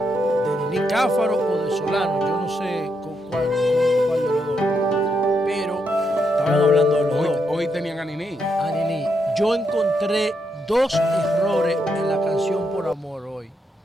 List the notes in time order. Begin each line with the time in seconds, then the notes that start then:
Already playing: B2 G3 G4 A4 B4 D5
0.15 B4
0.24 B4
0.29 B4
0.37 B4
0.45 A4 B4
0.52 B4
0.59 B4
0.66 A4 B4
0.72 G3 A4
0.76 G4
1.08 B4
1.39 A4
1.71 G4
1.87 G3 G4
2.21 D4
3.32 B2 B4
3.98 B4
4.23 A4 B4
4.29 A4
4.58 G3 G4
4.70 G4
4.76 G4
4.83 G4
4.90 D4 G4
4.97 G4
5.05 G4
5.12 G4
5.23 D5
5.86 E5
6.11 E5
6.16 D5
6.46 D3 D5
6.94 D5
7.11 B4
8.40 G3 G5
8.72 E5
9.03 E5
9.65 D5
10.16 D5
10.92 E3 E5
11.23 D5
11.53 B4
11.78 A4
11.84 G3 G4
12.83 B4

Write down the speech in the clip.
de Nini Cáfaro o de Solano. Yo no sé cuál, cuál de los dos. Pero estaban hablando de los hoy, dos. Hoy tenían a Nini. A Nini. Yo encontré dos errores en la canción Por Amor hoy.